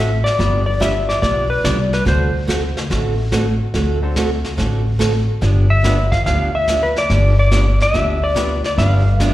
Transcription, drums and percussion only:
0.26 snare
0.39 brush sweep, kick, snare
0.81 kick, snare, hi-hat pedal
1.09 snare
1.22 brush sweep, kick, snare
1.64 kick, snare, hi-hat pedal
1.93 snare
2.06 brush sweep, kick, snare
2.48 kick, snare, hi-hat pedal
2.77 snare
2.90 brush sweep, kick, snare
3.32 kick, snare, hi-hat pedal
3.74 brush sweep, kick, snare
4.16 kick, snare, hi-hat pedal
4.44 snare
4.58 brush sweep, kick, snare
5.00 kick, snare, hi-hat pedal
5.42 brush sweep, kick, snare
5.84 kick, snare, hi-hat pedal
6.12 kick, snare
6.26 brush sweep, kick, snare
6.68 kick, snare, hi-hat pedal
6.96 snare
7.10 brush sweep, kick, snare
7.52 kick, snare, hi-hat pedal
7.80 snare
7.94 brush sweep, kick, snare
8.36 kick, snare, hi-hat pedal
8.64 snare
8.78 brush sweep, kick, snare
9.20 kick, snare, hi-hat pedal

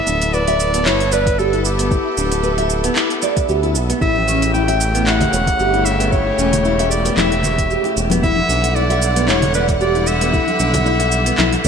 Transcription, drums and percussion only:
0.07 cabasa
0.22 open hi-hat, cabasa
0.34 cabasa
0.47 open hi-hat
0.60 cabasa
0.74 open hi-hat, cabasa
0.86 clap, cabasa
1.00 open hi-hat
1.12 cabasa
1.26 kick, open hi-hat, cabasa
1.39 cabasa
1.53 open hi-hat
1.65 cabasa
1.79 open hi-hat, cabasa
1.91 kick, cabasa
2.17 cabasa
2.32 open hi-hat, cabasa
2.44 cabasa
2.58 open hi-hat
2.70 cabasa
2.84 open hi-hat, cabasa
2.96 clap, cabasa
3.10 open hi-hat
3.22 cabasa
3.37 kick, open hi-hat, cabasa
3.49 cabasa
3.63 open hi-hat
3.75 cabasa
3.90 open hi-hat, cabasa
4.01 kick, cabasa
4.16 high conga
4.28 cabasa
4.42 open hi-hat, cabasa
4.54 cabasa
4.68 open hi-hat
4.81 cabasa
4.95 open hi-hat, cabasa
5.07 clap, cabasa
5.21 open hi-hat, low conga
5.33 cabasa
5.47 kick, open hi-hat, muted conga, cabasa
5.60 cabasa
5.74 open hi-hat
5.86 cabasa
6.00 open hi-hat, cabasa
6.12 kick, cabasa
6.39 cabasa
6.53 open hi-hat, low conga, cabasa
6.65 cabasa
6.79 open hi-hat
6.91 cabasa
7.05 open hi-hat, muted conga, cabasa
7.17 clap, high conga, cabasa
7.32 open hi-hat, muted conga
7.43 low conga, cabasa
7.58 kick, open hi-hat, cabasa
7.70 cabasa
7.84 open hi-hat, muted conga
7.97 cabasa
8.10 open hi-hat, muted conga, high conga, cabasa
8.23 kick, cabasa
8.36 high conga
8.49 cabasa
8.64 open hi-hat, cabasa
8.76 cabasa
8.90 open hi-hat
9.02 cabasa
9.16 open hi-hat, cabasa
9.29 clap, cabasa
9.42 open hi-hat, low conga
9.54 cabasa
9.68 kick, open hi-hat, muted conga, cabasa
9.81 cabasa
9.95 open hi-hat
10.07 cabasa
10.21 open hi-hat, cabasa
10.33 kick, cabasa
10.47 open hi-hat, high conga
10.59 cabasa
10.74 open hi-hat, low conga, cabasa
10.86 cabasa
11.00 open hi-hat
11.12 cabasa
11.26 open hi-hat, muted conga, cabasa
11.38 clap, high conga, cabasa
11.53 open hi-hat, muted conga

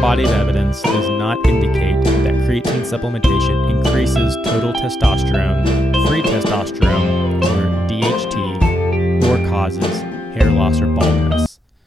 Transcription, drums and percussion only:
0.25 snare, closed hi-hat
0.84 snare, closed hi-hat
1.44 kick, closed hi-hat
2.05 snare, closed hi-hat
2.64 snare, closed hi-hat
3.24 kick, closed hi-hat
3.84 snare, closed hi-hat
4.45 snare, closed hi-hat
5.04 kick, closed hi-hat
5.65 snare
6.05 snare
6.25 snare
6.44 snare
6.83 kick, crash
7.43 snare, closed hi-hat
8.02 snare, closed hi-hat
8.62 kick, closed hi-hat
9.21 snare, closed hi-hat
9.81 snare, closed hi-hat
10.41 kick, closed hi-hat
11.00 snare, closed hi-hat

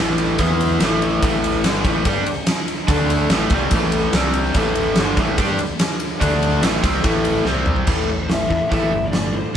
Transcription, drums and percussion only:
0.18 ride
0.38 kick, ride
0.61 ride
0.80 snare, ride
1.02 ride
1.23 kick, ride
1.44 ride
1.64 snare, ride
1.85 kick, ride
2.05 kick, ride
2.26 ride
2.47 snare, ride
2.68 ride
2.88 kick, ride
3.10 ride
3.30 snare, ride
3.50 kick, ride
3.71 kick, ride
3.92 ride
4.13 snare, ride
4.34 ride
4.54 kick, ride
4.75 ride
4.96 snare, ride
5.17 kick, snare, ride
5.38 kick, ride
5.59 ride
5.79 snare, ride
6.00 ride
6.21 kick, ride
6.42 ride
6.63 snare, ride
6.84 kick, ride
7.04 kick, ride
7.25 ride
7.45 snare
7.55 high tom
7.66 mid tom
7.76 floor tom
7.87 kick, crash
8.29 snare, open hi-hat
8.51 kick
8.71 kick, open hi-hat
9.13 snare, open hi-hat

